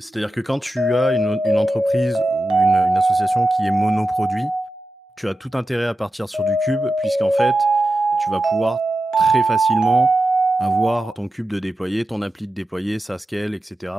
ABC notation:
X:1
M:4/4
L:1/16
Q:"Swing 16ths" 1/4=86
K:F#dor
V:1 name="Vibraphone"
z4 d4 c4 e2 f2- | f8- f2 z6 | z4 d4 c2 g6 | e4 a3 g f6 z2 |]